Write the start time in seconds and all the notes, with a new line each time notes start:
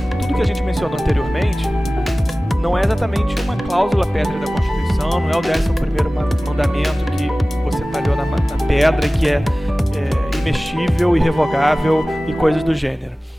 Already playing: B1 B2 C#3 D3 F#3 B3 D4 E4 C#5 F#5 C#6, impact
0.10 F#2 F#3 B3 C#4 D4, cross-stick
0.22 closed hi-hat
0.28 B1
0.33 B4 B5
0.44 B1, kick
0.55 closed hi-hat
0.75 C#3 E3 A3 E4 A4 A5, closed hi-hat
0.99 G4 G5, closed hi-hat
1.08 A1 C#3 E3 A3 F#4, kick
1.20 A4 A5
1.31 C#2
1.41 A1 C#3 E3 A3 E4, kick
1.53 closed hi-hat
1.64 G4 G5, closed hi-hat
1.84 C#3 E3 A3 E4, closed hi-hat
1.97 F#4 F#5
2.07 A1 E4 E5, snare
2.18 A1, kick, closed hi-hat
2.25 cross-stick, closed hi-hat, open hi-hat
2.33 closed hi-hat
2.40 A2
2.49 G1 D3 G3 B3 G4 B4 B5, kick, closed hi-hat
2.72 G1 D5 D6
2.82 G2 D3 G3 B3 G4, kick, closed hi-hat
2.91 closed hi-hat
2.98 closed hi-hat
3.05 D2
3.14 G1 D3 G3 B3 G4 C#5 C#6, kick, closed hi-hat
3.38 G5, snare, closed hi-hat
3.49 B2
3.58 D3 G3 B3 G4, cross-stick
3.70 closed hi-hat
3.81 B4 B5
3.92 G2, kick
4.03 closed hi-hat
4.14 B1
4.23 E3 G3 B3 G4 A4 A5 B5, closed hi-hat
4.46 G4 G5, closed hi-hat
4.55 E1 E3 G3 B3 G4, kick
4.69 A4 A5
4.79 E2
4.88 E1 E3 G3 B3 G4, kick
5.01 closed hi-hat
5.11 E2 G4 E5 G5, closed hi-hat
5.32 E3 G3 B3 E4, closed hi-hat
5.44 F#4 F#5, snare
5.55 E1 E4 E5, snare
5.66 E1, kick, closed hi-hat
5.77 cross-stick, closed hi-hat
5.88 F#1
5.96 B1 C#3 D3 F#3 B3 D4 F#4 B4 B5, kick, closed hi-hat
6.20 B1 D5 D6
6.29 B1 C#3 F#3 B3 E4, kick, closed hi-hat
6.38 closed hi-hat
6.46 closed hi-hat
6.62 B1 C#3 F#3 B3 D4 C#5 C#6, kick, closed hi-hat
6.86 F#5, snare, closed hi-hat
7.06 F#2 F#3 B3 C#4 D4, cross-stick
7.18 closed hi-hat
7.24 B1
7.29 B4 B5
7.40 B1, kick
7.51 closed hi-hat
7.71 C#3 E3 A3 E4 A4 A5, closed hi-hat
7.94 G4 G5, closed hi-hat
8.03 A1 C#3 E3 A3 F#4, kick
8.15 A4 A5
8.27 C#2
8.36 A1 C#3 E3 A3 E4, kick
8.49 closed hi-hat
8.59 G4 G5, closed hi-hat
8.79 C#3 E3 A3 E4, closed hi-hat
8.92 F#4 F#5
9.03 A1 E4 E5, snare
9.14 A1, kick, closed hi-hat
9.21 cross-stick, closed hi-hat, open hi-hat
9.28 closed hi-hat
9.36 A2
9.45 G1 D3 G3 B3 G4 B4 B5, kick, closed hi-hat
9.68 G1 D5 D6
9.77 G2 D3 G3 B3 G4, kick, closed hi-hat
9.86 closed hi-hat
9.93 closed hi-hat
10.01 D2
10.10 G1 D3 G3 B3 G4 C#5 C#6, kick, closed hi-hat
10.33 G5, snare, closed hi-hat
10.44 B2
10.54 D3 G3 B3 G4, cross-stick
10.66 closed hi-hat
10.77 B4 B5
10.88 G2, kick
10.99 closed hi-hat
11.09 B1
11.19 E3 G3 B3 G4 A4 A5 B5
11.42 G4 G5
11.51 E3 G3 B3 G4
11.64 A4 A5
11.84 E3 G3 B3 G4
12.07 G4 E5 G5
12.28 E3 G3 B3 E4
12.40 F#4 F#5
12.51 E4 E5